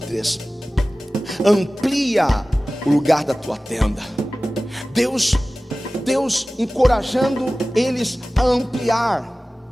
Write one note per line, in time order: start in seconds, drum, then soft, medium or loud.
0.01 closed hi-hat medium
0.26 closed hi-hat medium
0.40 closed hi-hat medium
0.62 closed hi-hat medium
0.78 kick loud
0.78 cross-stick loud
0.78 closed hi-hat loud
1.00 closed hi-hat medium
1.15 closed hi-hat medium
1.15 high bongo medium
1.15 low bongo medium
1.40 closed hi-hat soft
1.40 high bongo medium
1.53 closed hi-hat medium
1.53 high bongo medium
1.77 closed hi-hat soft
1.92 closed hi-hat medium
2.16 closed hi-hat medium
2.29 kick loud
2.29 cross-stick loud
2.29 closed hi-hat medium
2.52 kick medium
2.52 closed hi-hat medium
2.67 open hi-hat medium
2.67 low bongo medium
2.91 closed hi-hat medium
2.91 high bongo medium
3.05 closed hi-hat medium
3.29 closed hi-hat medium
3.44 closed hi-hat medium
3.66 closed hi-hat medium
3.81 kick loud
3.81 cross-stick loud
3.81 closed hi-hat loud
4.03 closed hi-hat medium
4.18 closed hi-hat medium
4.18 high bongo medium
4.18 low bongo medium
4.43 closed hi-hat soft
4.43 high bongo medium
4.56 closed hi-hat medium
4.56 high bongo medium
4.81 closed hi-hat soft
4.95 closed hi-hat medium
5.20 closed hi-hat medium
5.33 kick loud
5.33 cross-stick loud
5.33 closed hi-hat medium
5.56 closed hi-hat medium
5.70 open hi-hat medium
5.70 low bongo medium
5.94 closed hi-hat medium
5.94 high bongo medium
6.09 closed hi-hat medium
6.33 closed hi-hat medium
6.47 closed hi-hat medium
6.69 closed hi-hat medium
6.85 kick loud
6.85 cross-stick loud
6.85 closed hi-hat medium
7.07 closed hi-hat medium
7.22 cross-stick medium
7.22 open hi-hat soft
7.22 high bongo medium
7.22 low bongo medium
7.47 closed hi-hat soft
7.47 high bongo medium
7.60 closed hi-hat medium
7.60 high bongo medium
7.85 closed hi-hat medium
7.99 closed hi-hat medium
8.23 closed hi-hat medium
8.36 kick loud
8.36 cross-stick loud
8.36 closed hi-hat medium
8.59 closed hi-hat soft
8.74 open hi-hat medium
8.74 low bongo medium